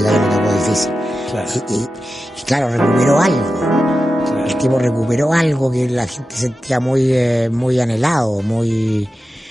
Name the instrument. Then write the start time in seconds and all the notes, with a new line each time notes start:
grand piano
Already playing: F3 A3 C4 E4 G4
0.08 E3 G#3 B3
0.14 D#4 F4
0.22 F#4
2.79 F3 G#3 B3 D4 G4
3.62 E3 G#3
3.70 B3 C#4
3.78 D#4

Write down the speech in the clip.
gallo le tocó difícil. Claro, Y, y- y claro, recuperó algo. claro. El tipo recuperó algo que la gente sentía muy, eh, muy anhelado, muy,